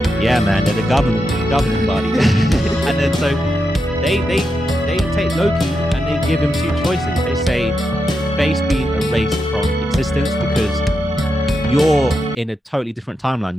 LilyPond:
<<
  \new Staff \with { instrumentName = "Tonewheel organ" } { \time 4/4 \key e \mixolydian \tempo 4 = 97 <a' fis'' cis''' e'''>1 | <gis' e'' b''>1~ | <gis' e'' b''>1 | <a' fis'' cis'''>1~ |
<a' fis'' cis'''>1 | }
  \new Staff \with { instrumentName = "Soft synth lead" } { \time 4/4 \key e \mixolydian cis''8 d''8 b'4 a'4. r8 | cis''4 d''4 b'4. cis''8 | d''8 e''8 d''8 e''8 d''8 d''8 fis''8 b'8 | cis''8 d''8 cis''4 a'4. b'8 |
cis''8 d''4. cis''4. r8 | }
  \new Staff \with { instrumentName = "Clean electric guitar" } { \time 4/4 \key e \mixolydian e8 a8 fis'8 cis'8 a8 cis'8 fis'8 a8 | e8 b8 gis'8 d'8 b8 d'8 gis'8 b8 | e8 b8 gis'8 d'8 b8 d'8 gis'8 b8 | fis8 a8 a'8 cis'8 a8 b16 r16 a'8 a8 |
fis8 a8 a'4 a8 cis'8 a'8 a8 | }
  \new Staff \with { instrumentName = "Clean electric guitar" } { \time 4/4 \key e \mixolydian <a, e fis a cis' fis'>8 <fis a fis'>8 <fis a cis' fis'>8 <fis a cis' fis'>8 <a, e fis a cis' fis'>8 <fis a cis' fis'>8 <fis a cis' fis'>8 <fis a cis' fis'>8 | r1 | r1 | r1 |
r1 | }
  \new Staff \with { instrumentName = "Picked electric bass" } { \clef bass \time 4/4 \key e \mixolydian a,,8 r16 a,,16 a,,8 b,,8 a,,8 a,,8 r4 | e,,8 r16 e,,16 e,,8 fis,,8 e,,8 e,,8 e,,8 e,,8 | e,,8 r16 e,,16 e,,8 fis,,8 e,,8 e,,8 e,,8 e,,8 | d,8 r16 d,16 d,8 e,8 d,8 d,8 d,8 d,8 |
d,8 r16 d,16 d,8 e,8 d,8 d,8 d,8 d,8 | }
  \new DrumStaff \with { instrumentName = "Drums" } \drummode { \time 4/4 <bd tamb tomfh>8 tamb8 <sn tamb>8 bd8 <tamb tomfh>8 <bd tamb>16 tomfh16 r4 | <cymc bd tamb tomfh>8 tamb8 <sn tamb>4 <bd tamb tomfh>8 tamb16 tomfh16 <sn tamb>8 <tamb tomfh>8 | <bd tamb tomfh>8 tamb8 <sn tamb>8 bd8 <tamb tomfh>8 tamb16 tomfh16 <sn tamb>8 <tamb tomfh>8 | <bd tamb tomfh>8 tamb8 <sn tamb>4 <bd tamb tomfh>8 tamb16 tomfh16 <sn tamb>8 <tamb tomfh>8 |
<bd tamb tomfh>8 tamb16 tomfh16 <sn tamb>8 bd8 <tamb tomfh>8 <bd tamb>16 tomfh16 <sn tamb>8 <tamb tomfh>8 | }
>>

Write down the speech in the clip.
Yeah, man, they're the governing governing body. and then so they they they take Loki and they give him two choices. They say face being erased from existence because you're in a totally different timeline.